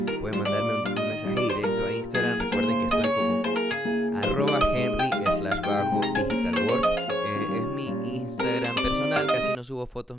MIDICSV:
0, 0, Header, 1, 3, 480
1, 0, Start_track
1, 0, Key_signature, -3, "major"
1, 0, Tempo, 519481
1, 60, Time_signature, 4, 2, 24, 8
1, 8824, End_track
2, 0, Start_track
2, 0, Title_t, "Mandolin"
2, 0, Program_c, 0, 25
2, 69, Note_on_c, 0, 70, 72
2, 133, Note_off_c, 0, 70, 0
2, 303, Note_on_c, 0, 72, 78
2, 350, Note_off_c, 0, 72, 0
2, 419, Note_on_c, 0, 74, 90
2, 755, Note_off_c, 0, 74, 0
2, 791, Note_on_c, 0, 77, 78
2, 837, Note_off_c, 0, 77, 0
2, 891, Note_on_c, 0, 75, 80
2, 1231, Note_off_c, 0, 75, 0
2, 1264, Note_on_c, 0, 74, 75
2, 1377, Note_off_c, 0, 74, 0
2, 1380, Note_on_c, 0, 72, 70
2, 1427, Note_off_c, 0, 72, 0
2, 1510, Note_on_c, 0, 70, 73
2, 1842, Note_off_c, 0, 70, 0
2, 1982, Note_on_c, 0, 68, 82
2, 2206, Note_off_c, 0, 68, 0
2, 2217, Note_on_c, 0, 70, 77
2, 2326, Note_off_c, 0, 70, 0
2, 2329, Note_on_c, 0, 72, 89
2, 2686, Note_off_c, 0, 72, 0
2, 2690, Note_on_c, 0, 75, 81
2, 2802, Note_off_c, 0, 75, 0
2, 2806, Note_on_c, 0, 73, 86
2, 3149, Note_off_c, 0, 73, 0
2, 3179, Note_on_c, 0, 72, 83
2, 3284, Note_off_c, 0, 72, 0
2, 3288, Note_on_c, 0, 70, 72
2, 3420, Note_off_c, 0, 70, 0
2, 3425, Note_on_c, 0, 68, 83
2, 3759, Note_off_c, 0, 68, 0
2, 3906, Note_on_c, 0, 72, 91
2, 3971, Note_off_c, 0, 72, 0
2, 4134, Note_on_c, 0, 74, 95
2, 4255, Note_off_c, 0, 74, 0
2, 4259, Note_on_c, 0, 75, 106
2, 4613, Note_on_c, 0, 79, 91
2, 4632, Note_off_c, 0, 75, 0
2, 4659, Note_off_c, 0, 79, 0
2, 4729, Note_on_c, 0, 77, 96
2, 4775, Note_off_c, 0, 77, 0
2, 4858, Note_on_c, 0, 75, 99
2, 4924, Note_off_c, 0, 75, 0
2, 5095, Note_on_c, 0, 77, 86
2, 5141, Note_off_c, 0, 77, 0
2, 5206, Note_on_c, 0, 79, 88
2, 5562, Note_off_c, 0, 79, 0
2, 5565, Note_on_c, 0, 82, 104
2, 5612, Note_off_c, 0, 82, 0
2, 5683, Note_on_c, 0, 80, 90
2, 5730, Note_off_c, 0, 80, 0
2, 5821, Note_on_c, 0, 70, 86
2, 6031, Note_off_c, 0, 70, 0
2, 6035, Note_on_c, 0, 73, 67
2, 6062, Note_on_c, 0, 72, 87
2, 6064, Note_off_c, 0, 73, 0
2, 6175, Note_off_c, 0, 72, 0
2, 6177, Note_on_c, 0, 73, 82
2, 6292, Note_off_c, 0, 73, 0
2, 6312, Note_on_c, 0, 75, 95
2, 6420, Note_off_c, 0, 75, 0
2, 6440, Note_on_c, 0, 77, 84
2, 6551, Note_off_c, 0, 77, 0
2, 6555, Note_on_c, 0, 73, 78
2, 7472, Note_off_c, 0, 73, 0
2, 7757, Note_on_c, 0, 70, 95
2, 7982, Note_off_c, 0, 70, 0
2, 7985, Note_on_c, 0, 72, 88
2, 8096, Note_off_c, 0, 72, 0
2, 8103, Note_on_c, 0, 74, 103
2, 8464, Note_on_c, 0, 77, 90
2, 8473, Note_off_c, 0, 74, 0
2, 8579, Note_on_c, 0, 75, 105
2, 8587, Note_off_c, 0, 77, 0
2, 8824, Note_off_c, 0, 75, 0
2, 8824, End_track
3, 0, Start_track
3, 0, Title_t, "Nylon-string guitar"
3, 0, Program_c, 1, 24
3, 0, Note_on_c, 1, 55, 58
3, 0, Note_on_c, 1, 62, 53
3, 0, Note_on_c, 1, 65, 62
3, 64, Note_on_c, 1, 51, 63
3, 286, Note_off_c, 1, 55, 0
3, 291, Note_off_c, 1, 62, 0
3, 293, Note_off_c, 1, 65, 0
3, 297, Note_on_c, 1, 55, 54
3, 301, Note_on_c, 1, 62, 54
3, 306, Note_on_c, 1, 65, 61
3, 380, Note_off_c, 1, 55, 0
3, 383, Note_off_c, 1, 62, 0
3, 384, Note_off_c, 1, 65, 0
3, 407, Note_on_c, 1, 55, 51
3, 412, Note_on_c, 1, 62, 47
3, 414, Note_on_c, 1, 65, 57
3, 518, Note_off_c, 1, 51, 0
3, 543, Note_on_c, 1, 46, 64
3, 736, Note_off_c, 1, 55, 0
3, 738, Note_off_c, 1, 65, 0
3, 739, Note_off_c, 1, 62, 0
3, 778, Note_on_c, 1, 55, 55
3, 782, Note_on_c, 1, 65, 52
3, 784, Note_on_c, 1, 62, 47
3, 999, Note_off_c, 1, 46, 0
3, 1005, Note_off_c, 1, 55, 0
3, 1007, Note_off_c, 1, 62, 0
3, 1007, Note_off_c, 1, 65, 0
3, 1024, Note_on_c, 1, 51, 62
3, 1151, Note_on_c, 1, 55, 61
3, 1155, Note_on_c, 1, 62, 64
3, 1162, Note_on_c, 1, 65, 58
3, 1469, Note_off_c, 1, 55, 0
3, 1471, Note_off_c, 1, 62, 0
3, 1472, Note_off_c, 1, 65, 0
3, 1479, Note_off_c, 1, 51, 0
3, 1496, Note_on_c, 1, 46, 62
3, 1499, Note_on_c, 1, 55, 47
3, 1503, Note_on_c, 1, 62, 52
3, 1507, Note_on_c, 1, 65, 53
3, 1942, Note_off_c, 1, 55, 0
3, 1943, Note_off_c, 1, 62, 0
3, 1947, Note_off_c, 1, 65, 0
3, 1956, Note_off_c, 1, 46, 0
3, 1979, Note_on_c, 1, 54, 73
3, 1980, Note_on_c, 1, 58, 52
3, 1984, Note_on_c, 1, 64, 55
3, 1985, Note_on_c, 1, 68, 56
3, 2303, Note_off_c, 1, 58, 0
3, 2304, Note_off_c, 1, 64, 0
3, 2306, Note_off_c, 1, 68, 0
3, 2323, Note_on_c, 1, 58, 60
3, 2327, Note_on_c, 1, 64, 52
3, 2331, Note_on_c, 1, 68, 54
3, 2438, Note_off_c, 1, 54, 0
3, 2465, Note_on_c, 1, 49, 71
3, 2655, Note_off_c, 1, 58, 0
3, 2657, Note_off_c, 1, 64, 0
3, 2659, Note_off_c, 1, 68, 0
3, 2697, Note_on_c, 1, 58, 57
3, 2703, Note_on_c, 1, 64, 50
3, 2704, Note_on_c, 1, 68, 63
3, 2842, Note_off_c, 1, 58, 0
3, 2843, Note_off_c, 1, 64, 0
3, 2845, Note_off_c, 1, 68, 0
3, 2920, Note_off_c, 1, 49, 0
3, 2946, Note_on_c, 1, 54, 61
3, 2951, Note_on_c, 1, 58, 54
3, 2953, Note_on_c, 1, 64, 48
3, 2955, Note_on_c, 1, 68, 52
3, 3148, Note_off_c, 1, 58, 0
3, 3150, Note_off_c, 1, 64, 0
3, 3151, Note_off_c, 1, 68, 0
3, 3181, Note_on_c, 1, 58, 59
3, 3186, Note_on_c, 1, 64, 55
3, 3193, Note_on_c, 1, 68, 69
3, 3402, Note_off_c, 1, 54, 0
3, 3409, Note_off_c, 1, 58, 0
3, 3409, Note_off_c, 1, 64, 0
3, 3411, Note_off_c, 1, 68, 0
3, 3426, Note_on_c, 1, 49, 55
3, 3555, Note_on_c, 1, 58, 64
3, 3560, Note_on_c, 1, 64, 60
3, 3560, Note_on_c, 1, 68, 67
3, 3872, Note_off_c, 1, 58, 0
3, 3873, Note_off_c, 1, 64, 0
3, 3874, Note_off_c, 1, 68, 0
3, 3881, Note_off_c, 1, 49, 0
3, 3907, Note_on_c, 1, 53, 63
3, 3907, Note_on_c, 1, 56, 62
3, 3910, Note_on_c, 1, 63, 55
3, 3915, Note_on_c, 1, 67, 60
3, 3986, Note_off_c, 1, 56, 0
3, 3989, Note_off_c, 1, 63, 0
3, 3991, Note_off_c, 1, 67, 0
3, 4037, Note_on_c, 1, 56, 60
3, 4040, Note_on_c, 1, 63, 65
3, 4047, Note_on_c, 1, 67, 66
3, 4352, Note_off_c, 1, 56, 0
3, 4354, Note_off_c, 1, 63, 0
3, 4357, Note_off_c, 1, 67, 0
3, 4362, Note_off_c, 1, 53, 0
3, 4390, Note_on_c, 1, 48, 64
3, 4392, Note_on_c, 1, 56, 56
3, 4395, Note_on_c, 1, 63, 50
3, 4399, Note_on_c, 1, 67, 62
3, 4612, Note_off_c, 1, 56, 0
3, 4614, Note_off_c, 1, 63, 0
3, 4617, Note_off_c, 1, 67, 0
3, 4734, Note_on_c, 1, 56, 62
3, 4737, Note_on_c, 1, 63, 58
3, 4739, Note_on_c, 1, 67, 66
3, 4821, Note_off_c, 1, 56, 0
3, 4821, Note_off_c, 1, 63, 0
3, 4823, Note_off_c, 1, 67, 0
3, 4844, Note_off_c, 1, 48, 0
3, 4862, Note_on_c, 1, 53, 67
3, 4864, Note_on_c, 1, 56, 45
3, 4868, Note_on_c, 1, 63, 50
3, 4874, Note_on_c, 1, 67, 56
3, 5185, Note_off_c, 1, 56, 0
3, 5188, Note_off_c, 1, 63, 0
3, 5191, Note_off_c, 1, 67, 0
3, 5209, Note_on_c, 1, 56, 74
3, 5213, Note_on_c, 1, 63, 69
3, 5217, Note_on_c, 1, 67, 66
3, 5319, Note_off_c, 1, 53, 0
3, 5343, Note_on_c, 1, 48, 60
3, 5418, Note_off_c, 1, 56, 0
3, 5420, Note_off_c, 1, 63, 0
3, 5422, Note_off_c, 1, 67, 0
3, 5466, Note_on_c, 1, 56, 65
3, 5471, Note_on_c, 1, 63, 64
3, 5476, Note_on_c, 1, 67, 63
3, 5667, Note_off_c, 1, 56, 0
3, 5668, Note_off_c, 1, 63, 0
3, 5672, Note_off_c, 1, 67, 0
3, 5689, Note_on_c, 1, 61, 67
3, 5695, Note_on_c, 1, 68, 63
3, 5700, Note_on_c, 1, 72, 71
3, 5799, Note_off_c, 1, 48, 0
3, 5825, Note_on_c, 1, 58, 71
3, 5898, Note_off_c, 1, 61, 0
3, 5901, Note_off_c, 1, 68, 0
3, 5904, Note_off_c, 1, 72, 0
3, 6061, Note_on_c, 1, 61, 58
3, 6066, Note_on_c, 1, 72, 61
3, 6067, Note_on_c, 1, 68, 51
3, 6134, Note_off_c, 1, 61, 0
3, 6136, Note_off_c, 1, 68, 0
3, 6137, Note_off_c, 1, 72, 0
3, 6172, Note_on_c, 1, 61, 52
3, 6177, Note_on_c, 1, 68, 54
3, 6181, Note_on_c, 1, 72, 65
3, 6280, Note_off_c, 1, 58, 0
3, 6307, Note_on_c, 1, 53, 60
3, 6500, Note_off_c, 1, 61, 0
3, 6501, Note_off_c, 1, 68, 0
3, 6504, Note_off_c, 1, 72, 0
3, 6536, Note_on_c, 1, 61, 54
3, 6541, Note_on_c, 1, 68, 63
3, 6548, Note_on_c, 1, 72, 61
3, 6694, Note_off_c, 1, 61, 0
3, 6697, Note_off_c, 1, 68, 0
3, 6698, Note_off_c, 1, 72, 0
3, 6761, Note_off_c, 1, 53, 0
3, 6788, Note_on_c, 1, 51, 62
3, 6790, Note_on_c, 1, 55, 51
3, 6794, Note_on_c, 1, 61, 50
3, 6801, Note_on_c, 1, 65, 55
3, 6868, Note_off_c, 1, 55, 0
3, 6871, Note_off_c, 1, 61, 0
3, 6873, Note_off_c, 1, 65, 0
3, 6911, Note_on_c, 1, 55, 57
3, 6917, Note_on_c, 1, 61, 60
3, 6919, Note_on_c, 1, 65, 63
3, 7229, Note_off_c, 1, 55, 0
3, 7230, Note_off_c, 1, 61, 0
3, 7233, Note_off_c, 1, 65, 0
3, 7242, Note_off_c, 1, 51, 0
3, 7266, Note_on_c, 1, 46, 53
3, 7266, Note_on_c, 1, 55, 50
3, 7270, Note_on_c, 1, 61, 46
3, 7270, Note_on_c, 1, 65, 56
3, 7706, Note_off_c, 1, 55, 0
3, 7707, Note_off_c, 1, 61, 0
3, 7708, Note_off_c, 1, 65, 0
3, 7721, Note_off_c, 1, 46, 0
3, 7740, Note_on_c, 1, 56, 66
3, 7744, Note_on_c, 1, 60, 48
3, 7748, Note_on_c, 1, 70, 55
3, 7753, Note_on_c, 1, 67, 54
3, 7968, Note_off_c, 1, 60, 0
3, 7969, Note_off_c, 1, 67, 0
3, 7971, Note_off_c, 1, 70, 0
3, 8086, Note_on_c, 1, 60, 56
3, 8090, Note_on_c, 1, 67, 56
3, 8095, Note_on_c, 1, 70, 56
3, 8199, Note_off_c, 1, 56, 0
3, 8223, Note_on_c, 1, 51, 67
3, 8416, Note_off_c, 1, 60, 0
3, 8418, Note_off_c, 1, 67, 0
3, 8419, Note_off_c, 1, 70, 0
3, 8457, Note_on_c, 1, 60, 52
3, 8461, Note_on_c, 1, 67, 54
3, 8469, Note_on_c, 1, 70, 68
3, 8679, Note_off_c, 1, 51, 0
3, 8705, Note_on_c, 1, 56, 64
3, 8781, Note_off_c, 1, 60, 0
3, 8784, Note_off_c, 1, 67, 0
3, 8785, Note_off_c, 1, 70, 0
3, 8824, Note_off_c, 1, 56, 0
3, 8824, End_track
0, 0, End_of_file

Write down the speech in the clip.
pueden mandarme un, mensaje directo a Instagram. Recuerden que estoy como arroba henry slash bajo digital work eh, es mi Instagram personal casi no subo fotos